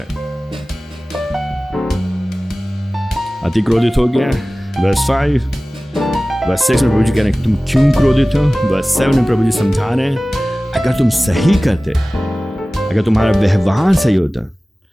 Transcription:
0.09 upright bass D2, kick, ride
0.16 grand piano C5
0.51 snare
0.69 upright bass D#2, kick, hi-hat pedal, ride
0.90 snare
1.10 snare, ride
1.15 grand piano D5
1.30 upright bass D2, kick
1.34 grand piano F#5
1.50 upright bass C2
1.70 upright bass A1, grand piano D3 F#3 A3
1.74 grand piano C4
1.90 upright bass F#2, kick, hi-hat pedal, ride
2.32 ride
2.50 upright bass G2, kick, ride
2.94 grand piano A5
3.11 upright bass A2, kick, hi-hat pedal, ride
3.16 grand piano A#5
3.53 ride
3.71 upright bass A#2, kick, ride
3.76 grand piano F5
4.14 grand piano F3 A3 A#3 D4
4.32 upright bass G2, kick, hi-hat pedal, ride
4.74 grand piano G5, ride
4.92 upright bass C2, kick, ride
4.97 grand piano A#5
5.53 upright bass D2, kick, hi-hat pedal, ride
5.73 snare
5.93 grand piano E3 G3 A#3 D4, snare
6.01 grand piano A5
6.13 upright bass A#1, grand piano A#5, kick, ride
6.30 grand piano G5
6.42 grand piano E5
6.54 muted upright bass stroke
6.61 grand piano C5
6.73 upright bass C2, grand piano E3 G3 A#3 D4 A#4, kick, hi-hat pedal, ride
6.91 grand piano G4
7.15 snare
7.33 upright bass F1, kick, ride
7.75 grand piano D#5, snare
7.93 upright bass G1, grand piano D5, kick, hi-hat pedal, ride
8.35 grand piano B4, ride
8.53 upright bass F#1, grand piano C5, kick, ride
8.95 grand piano F#3 A3 C4 D4 D#4
9.12 upright bass A1, kick, hi-hat pedal, ride
9.17 grand piano F#4
9.54 grand piano A4, snare
9.72 upright bass G1, kick, ride
9.77 grand piano A#4
10.16 grand piano B4
10.32 upright bass A#1, grand piano C5, kick, hi-hat pedal, ride
10.74 grand piano E5, ride
10.93 upright bass C2, high tom
11.13 upright bass A#1, high tom
11.33 upright bass G1, grand piano E3 G3 A#3 D4, high tom
11.52 upright bass D2, snare, hi-hat pedal
11.95 kick, crash
12.13 upright bass F2, grand piano D#3 G3 A3 C4, kick
12.55 grand piano A4, muted upright bass stroke
12.73 upright bass G2, grand piano C5, kick, hi-hat pedal, ride
13.15 kick, ride
13.20 grand piano G4 A4 D5
13.34 upright bass F2, kick, ride
13.75 snare
13.93 upright bass D#2, kick, hi-hat pedal, ride
13.97 grand piano D5

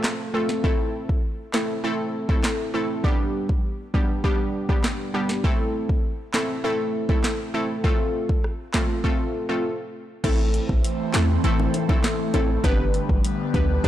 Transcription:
Already playing: synth pluck A3 C4 F4 A4
0.04 cross-stick, snare, clap
0.34 synth pluck A3 C4 F4 A4
0.49 snare
0.64 synth pluck A3 C4 E4 A4, kick
1.09 kick
1.54 synth pluck A3 C4 E4 A4, snare, clap
1.84 synth pluck A3 C4 E4 A4
2.29 synth pluck A3 C4 E4 A4, kick
2.44 snare, clap
2.74 synth pluck A3 C4 E4 A4
3.04 synth pluck G3 B3 D4 G4, kick
3.49 kick
3.94 synth pluck G3 B3 D4 G4, kick
4.24 synth pluck G3 B3 D4 G4, kick
4.69 synth pluck G3 B3 D4 G4, kick
4.84 snare, clap
5.14 synth pluck G3 B3 D4 G4
5.29 snare
5.44 synth pluck A3 C4 E4 A4, kick
5.89 kick
6.34 synth pluck A3 C4 E4 A4, snare, clap
6.64 synth pluck A3 C4 E4 A4
7.09 synth pluck A3 C4 E4 A4, kick
7.24 snare, clap
7.54 synth pluck A3 C4 E4 A4
7.84 synth pluck A3 C4 F4 A4, kick
8.29 kick
8.44 cross-stick
8.74 synth pluck A3 C4 F4 A4, kick, snare, clap
9.04 synth pluck A3 C4 F4 A4, kick
9.49 synth pluck A3 C4 F4 A4
10.24 808-style bass A1, analog synth pad E3 A3 C4, synth pluck A3 C4 E4 A4, kick, closed hi-hat, crash, high bongo
10.54 closed hi-hat
10.69 808-style bass A1, kick
10.84 closed hi-hat
11.14 808-style bass E2, synth pluck A3 C4 E4 A4, snare, clap, closed hi-hat, low bongo
11.44 808-style bass A1, synth pluck A3 C4 E4 A4, closed hi-hat
11.60 high bongo
11.74 closed hi-hat, high bongo
11.89 synth pluck A3 C4 E4 A4, kick, high bongo
12.04 snare, clap, closed hi-hat
12.34 808-style bass A1, synth pluck A3 C4 E4 A4, closed hi-hat, high bongo, low bongo
12.64 808-style bass G1, analog synth pad D3 G3 B3, synth pluck B3 D4 G4 B4, kick, closed hi-hat, high bongo
12.94 closed hi-hat
13.09 808-style bass G1, kick
13.24 closed hi-hat
13.54 808-style bass D2, synth pluck B3 D4 G4 B4, kick, closed hi-hat, low bongo
13.84 808-style bass G1, synth pluck B3 D4 G4, kick, closed hi-hat

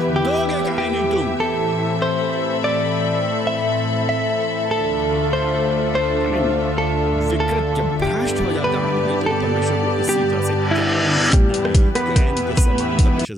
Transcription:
Already playing: analog synth pad E2 E3 B3 G4 B4, string section E4 G4 E5, downlifter
0.16 clean electric guitar G4
0.78 clean electric guitar G4
1.40 analog synth pad A2 C4 A4 E5, string section A4, clean electric guitar A4
2.02 clean electric guitar C5
2.10 string section B5
2.64 clean electric guitar D5
3.47 clean electric guitar E5
4.09 clean electric guitar E5
4.71 analog synth pad D2 D3 A3 F4, string section D4, clean electric guitar A4
5.33 clean electric guitar C5
5.95 clean electric guitar C5
6.78 clean electric guitar A4
7.40 clean electric guitar A4
8.02 analog synth pad G2 B3 G4 D5, clean electric guitar G4, string section G4
8.25 string section D5
8.40 string section A5
8.64 clean electric guitar B4
9.26 clean electric guitar A4
10.09 clean electric guitar G4
10.50 reverse cymbal
10.71 clean electric guitar E4
11.33 analog synth pad E2 E3 B3 G4 B4, clean electric guitar G3 G4, string section E4, kick, closed hi-hat, riser
11.54 string section B4, closed hi-hat
11.65 cross-stick
11.75 kick, closed hi-hat
11.95 clean electric guitar B3 B4, cross-stick, closed hi-hat
12.16 kick, cross-stick, closed hi-hat
12.29 string section E5
12.37 closed hi-hat
12.57 clean electric guitar B3 B4, kick, closed hi-hat
12.78 closed hi-hat
12.99 kick, closed hi-hat
13.19 closed hi-hat

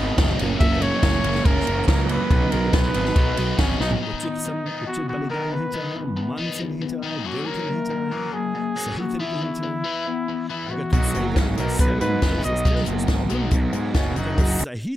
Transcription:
Already playing: picked electric bass G#1, overdriven electric guitar D#3 B3 D#4 F#4
0.18 picked electric bass F#1, overdriven electric guitar D#3 B3 D#4, kick, snare, ride
0.39 picked electric bass F#1, overdriven electric guitar E3 A#3 C#4, distorted electric guitar F#3, ride
0.59 picked electric bass F#1, overdriven electric guitar E3 A#3 C#4, distorted electric guitar F#3, trumpet E5, kick, ride
0.81 overdriven electric guitar E3 A#3 C#4, distorted electric guitar F#3, trumpet C#5, ride
1.02 picked electric bass F#1, overdriven electric guitar E3 A#3 C#4, distorted electric guitar F#3, kick, snare, ride
1.24 picked electric bass F#1, overdriven electric guitar E3 A#3 C#4, distorted electric guitar F#3, ride
1.35 snare
1.45 picked electric bass F#1, overdriven electric guitar E3 A#3 C#4, distorted electric guitar F#3, trumpet A#4, kick, ride
1.67 picked electric bass F#1, overdriven electric guitar E3 A#3 C#4, distorted electric guitar F#3, ride
1.87 picked electric bass C#2, overdriven electric guitar E3 A#3 C#4, distorted electric guitar F#3, trumpet A#4, kick, snare, ride
2.09 overdriven electric guitar E3 A#3 C#4, distorted electric guitar F#3, trumpet B4, ride
2.30 picked electric bass B1, overdriven electric guitar F#3 B3 D#4, kick, ride
2.51 picked electric bass B1, overdriven electric guitar F#3 B3 D#4, trumpet A#4, ride
2.73 picked electric bass B1, overdriven electric guitar F#3 B3 D#4, trumpet B4, kick, snare, ride
2.94 picked electric bass G#1, overdriven electric guitar F#3 B3 D#4, ride
3.05 snare
3.16 picked electric bass B1, overdriven electric guitar F#3 B3 D#4, kick, ride
3.37 picked electric bass B1, overdriven electric guitar F#3 B3 D#4, ride
3.58 picked electric bass G#1, overdriven electric guitar F#3 B3 D#4, trumpet C#4, kick, snare, ride
3.80 picked electric bass B1, overdriven electric guitar F#3 B3 D#4, trumpet D#4, snare
3.91 floor tom
4.02 overdriven electric guitar D#3 B3 D#4, trumpet D#4
4.23 overdriven electric guitar D#3 B3
4.45 overdriven electric guitar D#3 B3
4.66 overdriven electric guitar D#3 B3 D#4
4.87 overdriven electric guitar D#3 B3, trumpet F#4
5.09 overdriven electric guitar D#3 B3, trumpet F#4
5.29 overdriven electric guitar D#3 B3 D#4, trumpet A#4
5.52 overdriven electric guitar D#3 B3, trumpet B4
5.73 overdriven electric guitar D#3 B3 D#4
5.95 overdriven electric guitar D#3 B3
6.16 overdriven electric guitar D#3 B3
6.38 overdriven electric guitar D#3 B3 D#4
6.60 overdriven electric guitar D#3 B3
6.81 overdriven electric guitar D#3 B3
7.03 overdriven electric guitar D#3 B3 D#4, trumpet D#4
7.24 overdriven electric guitar F#3 A#3 C#4, trumpet F#4
7.46 overdriven electric guitar F#3 A#3 C#4, trumpet A#4
7.68 overdriven electric guitar F#3 A#3
7.90 overdriven electric guitar F#3 A#3
8.11 overdriven electric guitar F#3 A#3 C#4
8.33 overdriven electric guitar F#3 A#3, trumpet G#4
8.55 overdriven electric guitar F#3 A#3
8.76 overdriven electric guitar F#3 A#3 C#4
8.98 overdriven electric guitar F#3 A#3, trumpet F#4
9.20 overdriven electric guitar E3 B3 E4, trumpet E4
9.41 overdriven electric guitar E3 B3
9.63 overdriven electric guitar E3 B3
9.84 overdriven electric guitar E3 B3 E4
10.06 overdriven electric guitar E3 B3
10.28 overdriven electric guitar E3 B3
10.49 overdriven electric guitar E3 B3 E4, trumpet E4
10.71 overdriven electric guitar E3 B3, trumpet F#4
10.93 picked electric bass B1, overdriven electric guitar F#3 B3 D#4, trumpet F#4, kick, closed hi-hat
11.04 snare
11.14 picked electric bass F#1, overdriven electric guitar F#3 B3, distorted electric guitar F#4, closed hi-hat
11.36 picked electric bass G#1, overdriven electric guitar F#3 B3, distorted electric guitar D#4, kick, snare, closed hi-hat
11.58 picked electric bass B1, overdriven electric guitar F#3 B3 D#4, trumpet A#4, closed hi-hat
11.79 picked electric bass B1, overdriven electric guitar F#3 B3, trumpet B4, kick, closed hi-hat
12.00 picked electric bass G#2, overdriven electric guitar F#3 B3, distorted electric guitar D#4, trumpet B4, closed hi-hat
12.22 picked electric bass F#1, overdriven electric guitar F#3 B3 D#4, distorted electric guitar F#4, kick, snare, closed hi-hat
12.44 picked electric bass B1, overdriven electric guitar F#3 B3, trumpet D#5, closed hi-hat
12.65 picked electric bass B1, overdriven electric guitar F#3 B3 D#4, kick, closed hi-hat
12.76 snare
12.86 picked electric bass F#1, overdriven electric guitar F#3 B3, distorted electric guitar F#4, closed hi-hat
13.07 picked electric bass G#1, overdriven electric guitar F#3 B3, distorted electric guitar D#4, kick, snare, closed hi-hat
13.30 picked electric bass B1, overdriven electric guitar F#3 B3 D#4, closed hi-hat
13.51 picked electric bass B1, overdriven electric guitar F#3 B3, kick, closed hi-hat
13.73 picked electric bass G#2, overdriven electric guitar F#3 B3, distorted electric guitar D#4, closed hi-hat
13.94 picked electric bass F#1, overdriven electric guitar F#3 B3 D#4, trumpet C#4, distorted electric guitar F#4, kick, snare, closed hi-hat
14.15 picked electric bass F#1, distorted electric guitar F#3, overdriven electric guitar A#3 C#4 F#4, trumpet D#4, closed hi-hat
14.37 picked electric bass F#1, distorted electric guitar F#3, overdriven electric guitar A#3 C#4 F#4, kick, closed hi-hat
14.59 picked electric bass C#2, overdriven electric guitar A#3 C#4, distorted electric guitar G#4, closed hi-hat

